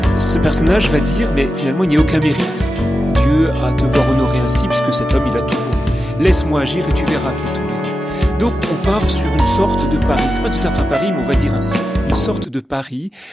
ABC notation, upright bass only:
X:1
M:4/4
L:1/16
Q:"Swing 16ths" 1/4=77
K:Dlyd
V:1 name="Upright bass" clef=bass
F,,,6- F,,, z3 E,,,2 z2 F,,,2 | B,,,6- B,,, z3 C,,2 z B,,, A,,,2 | D,,6- D,, z3 C,,2 z2 C,,2 | F,,,6- F,,, z3 G,,,2 z F,,, G,,,2 |]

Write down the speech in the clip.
ce personnage va dire, mais finalement, il n'y a aucun mérite Dieu à te voir honorer ainsi, puisque cet homme, il a tout pour lui. Laisse-moi agir et tu verras qu'il t'oubliera. Donc, on part sur une sorte de pari. C'est pas tout à fait un pari, mais on va dire ainsi. Une sorte de pari.